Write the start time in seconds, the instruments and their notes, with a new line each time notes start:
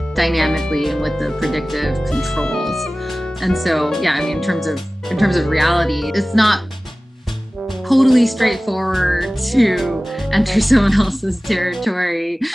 Already playing: upright bass D2, trombone D3, alto saxophone A4
0.00 kick
0.14 upright bass C2, trombone E3, alto saxophone B4, brush sweep
0.41 upright piano E3 G3 B3 C4 G4, trombone G3, alto saxophone D5
0.57 snare, hi-hat pedal
0.71 upright bass E2
0.84 upright bass B1, trombone E3, alto saxophone C5, snare
0.99 upright bass G1, brush sweep
1.26 trombone C3, alto saxophone A4
1.40 trombone C3, upright piano E3 G3 B3 C4 G4, alto saxophone A4, snare, hi-hat pedal
1.68 snare
1.81 upright bass F#1, trombone E3, upright piano E3 F#3 A3 C4 F#4, alto saxophone C5, brush sweep
2.10 trombone A3, alto saxophone E5, kick, crash
2.25 hi-hat pedal
2.49 upright piano D#3 F#3 A3 B3 A4, trombone F#3, muted upright bass stroke
2.54 alto saxophone D#5
2.66 upright bass B1, brush sweep
2.85 trombone G2, alto saxophone F4
2.92 trombone A2, alto saxophone F#4
3.09 snare, hi-hat pedal
3.36 snare
3.49 upright bass E2, trombone B2, upright piano E3 G3 B3 D4 F#4, alto saxophone F#4, brush sweep
3.78 trombone C#3, alto saxophone A4
3.92 trombone E3, alto saxophone C#5, snare, hi-hat pedal
4.18 upright piano E3 G3 B3 D4 F#4, trombone F#3, alto saxophone D5, muted upright bass stroke, snare
4.32 upright bass G2, trombone E3, alto saxophone C#5, brush sweep
4.76 snare, hi-hat pedal
5.03 trombone D3, alto saxophone B4, snare
5.17 upright bass C#2, trombone B2, upright piano E3 G3 B3 C#4 G4, alto saxophone G4, brush sweep
5.45 trombone C#3, alto saxophone A4
5.60 trombone E3, alto saxophone B4, snare, hi-hat pedal
6.01 upright bass F#2, trombone C#3, alto saxophone A#4, brush sweep
6.43 snare, hi-hat pedal
6.71 snare
6.84 upright bass B2, brush sweep, snare
7.27 upright bass A2, snare, hi-hat pedal
7.54 trombone G3, muted upright bass stroke
7.68 upright bass F#2, brush sweep, snare
7.72 trombone F#3
7.96 trombone G3
8.09 upright bass E2, upright piano D3 A3 B3 C#4 E4, snare, hi-hat pedal
8.14 trombone A3
8.37 trombone B3, snare
8.51 upright bass F2, trombone A3, brush sweep, snare
8.80 trombone C3
8.93 upright bass C#2, snare, hi-hat pedal
8.98 trombone D#3
9.07 upright bass C2
9.20 upright bass A1, trombone G3, snare
9.34 upright bass C2, brush sweep, snare
9.38 trombone A3
9.51 trombone B3
9.63 trombone A3
9.76 upright bass A1, upright piano D#3 G3 A3 C4 F4, trombone G3, snare, hi-hat pedal
10.02 trombone C4, muted upright bass stroke, snare
10.18 upright bass G1, trombone C#4, brush sweep, snare
10.47 trombone F#3
10.60 upright bass F#1, snare, hi-hat pedal
10.88 snare
11.03 upright bass A1, brush sweep, snare
11.30 kick
11.44 upright bass B1, trombone C#4, snare, hi-hat pedal
11.72 trombone B3, snare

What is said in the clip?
dynamically and with the predictive controls. And so, yeah, I mean, in terms of in terms of reality, it's not totally straightforward to enter someone else's territory.